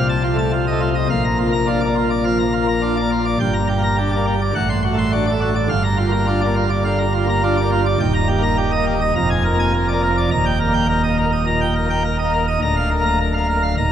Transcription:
pipe organ
Already playing: C2 C3
0.09 A5
0.24 F4
0.34 A3
0.39 A5
0.53 F4
0.67 D#5
0.72 A3
0.81 F4
0.95 D#5
1.10 A#1 A#2 F5
1.24 A#5
1.39 F4
1.48 A#3
1.53 A#5
1.67 D4 F4
1.81 D5
1.86 A#3
1.96 F4
2.10 D5
2.25 F3 F5
2.39 A#5
2.53 F4
2.63 A#3
2.68 A#5
2.82 D4 F4
2.97 D5
3.02 A#3
3.12 F4
3.25 D5
3.40 G1 G2 G5
3.54 A#5
3.69 G4
3.78 A#3
3.83 A#5
3.98 D4 G4
4.12 D5
4.17 A#3
4.27 G4
4.41 D5
4.55 A1 A2 F#5
4.69 C6
4.84 F#4
4.94 A3
4.98 C6
5.12 D4 F#4
5.27 D5
5.32 A3
5.41 F#4
5.55 D5
5.69 G1 G2 F5
5.84 A#5
5.98 F4
6.08 A#3
6.12 A#5
6.27 D4 F4
6.41 D5
6.46 A#3
6.56 F4
6.70 D5
6.85 D3 F5
6.99 A#5
7.14 F4
7.24 A#3
7.29 A#5
7.43 D4 F4
7.57 D5
7.62 A#3
7.72 F4
7.86 D5
8.00 D#1 D#2 G5
8.15 A#5
8.29 G4
8.38 A#3
8.43 A#5
8.58 G4
8.72 D#5
8.77 A#3
8.87 G4
9.01 D#5
9.16 F1 F2 A#5
9.30 G#5
9.45 A#4
9.54 A#3
9.59 G#5
9.74 A#4
9.88 D5
9.93 A#3
10.03 A#4
10.18 D5
10.31 D#1 D#2 A#5
10.46 G5
10.60 A#4
10.69 A#3
10.74 G5
10.89 A#4
11.04 D#5
11.09 A#3
11.18 A#4
11.32 D#5
11.47 A#2 A#5
11.61 G5
11.76 A#4
11.86 A#3
11.90 G5
12.04 A#4
12.19 D#5
12.24 A#3
12.33 A#4
12.48 D#5
12.62 D1 D2 A#5
12.77 F5
12.91 A#4
13.01 A#3
13.05 A#5
13.20 A#4
13.34 F5
13.39 A#3
13.49 A#4
13.63 F5
13.77 D#1 D#2 A#5

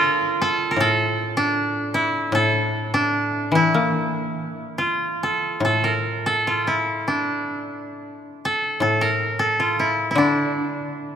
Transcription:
koto
Already playing: D3 D4 F4 A4 A#4 D5 F5
0.42 A4
0.71 A#4
0.76 A2
0.80 A4
1.37 D4
1.94 E4
2.32 A2 A4
2.94 D4
3.52 E3 E4
3.74 A#3
4.78 F4
5.23 A4
5.60 A2
5.65 A4
5.84 A#4
6.26 A4
6.47 F4
6.67 E4
7.08 D4
8.45 A4
8.80 A2 A4
9.01 A#4
9.39 A4
9.60 F4
9.79 E4
10.11 E4
10.15 D3 D4

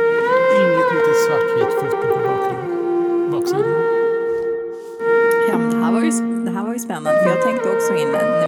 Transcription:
horsehead fiddle
Already playing: A#4
0.18 C5
0.78 A#4
1.61 G4
1.68 A#4
1.77 G4
1.84 A#4
1.92 G4
2.02 A#4
2.10 G4
2.19 A#4
2.25 G4
2.52 F4
3.46 A#4
5.01 A#4
5.53 A#3
7.06 D#5
7.26 C5
7.60 A#4
8.13 D#5

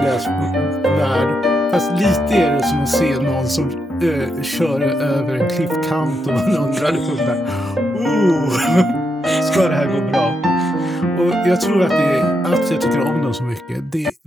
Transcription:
grand piano
Already playing: A#3 D4 G4 F5
0.25 F#2 F#5
0.54 C4 D4 A4 D5
0.84 G2 C5
1.15 A#3 D4 G4 A#4
1.43 A#3 D4 G4 D5
1.73 A#3 D4 G4 G5
2.03 D2 D5
2.32 A#3 D4 F4 F5
2.62 D#2 G5
2.93 A#3 C4 G4 C5
3.24 F2 D5
3.58 A#3 D4 F4
3.90 F2
4.20 A3 C4 F4
4.52 A#2 D4
4.81 C3 D5
5.11 D3
5.40 F3 C5
5.70 D#3 D#4 A#4
6.00 C3
6.28 A#2 D#5
6.59 D3
6.89 D#3 C4
7.18 A#2 D5
7.47 G2
7.77 A#2 C5
8.05 D3 D4 A#4
8.35 C3
8.63 A#2 F5
8.94 D3
9.24 D#3 C4 D#5
9.55 F3
9.85 G3
10.13 D#3 G5
10.44 F3 C4 A5
10.73 D#3
11.02 F3
11.31 A3 F5
11.62 G3 A#3
11.90 D#3 D#5
12.22 F3 C4
12.53 A3 C5
12.82 A#2 D4 F4 A#4
14.05 D4 G4 D5

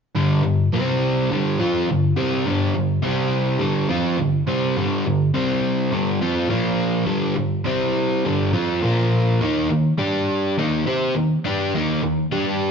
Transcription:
overdriven electric guitar
0.16 G2 D3 G3
0.43 G2 D3
0.73 C3 G3 C4
1.30 G2 D3 G3
1.59 F3 C4 F4
1.90 G2 D3
2.17 C3 G3 C4
2.46 G2 D3 G3
2.75 G2 D3
3.02 C3 G3 C4
3.60 G2 D3 G3
3.89 F3 C4 F4
4.18 G2 D3
4.47 C3 G3 C4
4.77 G2 D3 G3
5.06 G2 D3
5.34 C3 G3 C4
5.92 G2 D3 G3
6.22 F3 C4 F4
6.49 A#2 F3 A#3
7.06 G2 D3 G3
7.35 G2 D3
7.65 C3 G3 C4
8.25 G2 D3 G3
8.53 F3 C4 F4
8.82 A#2 F3 A#3
9.41 D#3 A#3 D#4
9.69 D#3 A#3
9.98 G3 D4 G4
10.58 D#3 A#3 D#4
10.86 C4 G4 C5
11.15 D#3 A#3
11.45 G3 D4 G4
11.74 D#3 A#3 D#4
12.03 D#3 A#3
12.32 G3 D4 G4

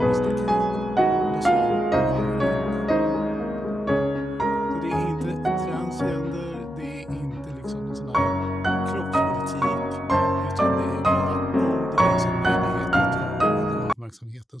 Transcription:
grand piano
0.00 B1 B3 G#4 B4
0.26 G#3
0.48 F#3 G#4 G#5
0.74 G#3
0.97 D#3 F#4 D#5 F#5
1.21 G#3
1.45 A#3 F4 F5
1.70 G#3
1.92 C2 D#4 C5 D#5
2.18 G#3
2.40 F#3 C#4 C#5
2.66 G#3
2.88 D#3 D#4 C5 D#5
3.14 G#3
3.39 A#3
3.64 G#3
3.87 C#2 C#4 G#4 C#5
4.15 C#4
4.40 G#3 A#4 A#5
4.69 C#4
4.91 D#2 G#4 G#5
5.20 B3
5.45 F#3 F#4 F#5
5.73 B3
5.99 C#2 C#4 A#4 C#5
6.27 C#4
6.54 A#3
6.82 C#4
7.08 C#2
7.37 C#4
7.64 G#3
7.90 C#4
8.15 F#1 F#2 C#5 A#5 C#6
8.64 F#3 A#3 C#4 F#5 F#6
9.13 F#1 F#2 D#5 A#5 D#6
9.62 F#3 A#3 C#4 C#5 C#6
10.10 F#1 F#2 C5 A5 C6
10.59 F#3 A3 C4 D5 D6
11.05 F#1 F#2 D#5 C6 D#6
11.53 F#3 A3 C4
11.98 A#0 A#1 C#5 A#5 C#6
12.45 F#3 A#3 C#4 F#5 F#6
12.93 B0 B1 F5 F6
13.40 D#3 G#3 G#4 D#5 D#6

